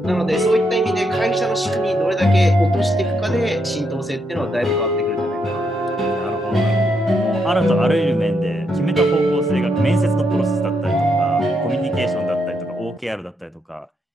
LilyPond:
<<
  \new Staff \with { instrumentName = "Pan flute" } { \time 4/4 \key f \phrygian \tempo 4 = 111 r8 a'4 r8 des''4 des''4 | f''4 ees''8 des''8 c''4. r8 | r8 aes'4 r8 c''4 c''4 | e''4 ees''8 cis''8 b'4. r8 |
r8 a'4 r8 cis''4 cis''4 | f''4 ees''8 des''8 ees''4. r8 | }
  \new Staff \with { instrumentName = "Trombone" } { \time 4/4 \key f \phrygian ges'1 | f'2 e'4. r8 | f'1 | e'2.~ e'8 r8 |
d'1 | des'2 c'4. r8 | }
  \new Staff \with { instrumentName = "Nylon-string guitar" } { \time 4/4 \key f \phrygian << { <a fes' aes'>8 <a fes'>4 <a fes' aes'>4. <a fes' aes'>4 | <f bes des'>4 <f bes des'>8 r8 <e bes des'>4. r8 | <c' ees' aes'>8 <c' ees' aes'>4 <c' ees' aes'>4. <c' ees' aes'>4 | <g cis' fis'>8 r8 <g cis' fis'>8 r8 <g cis' fis'>2 |
<fis cis' e'>8 <fis e'>4 <fis e'>4. <fis e'>8 r8 | <des' ges' bes'>4 <des' ges' bes'>4 <ees' a'>4. r8 | } \\ { ges2 des2 | g,2 c2 | f2 c2 | a,2 e2 |
d2 a,2 | ees2 f2 | } >> }
>>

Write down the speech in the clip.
なので、そういった意味で会社の仕組みにどれだけ落としていくかで、浸透性っていうのはだいぶ変わってくるんじゃないかなと。なるほど、なるほど。もう、あるとあらゆる面で決めた方向性が面接のプロセスだったりとか、コミュニケーションだったりとか、OKR だったりとか、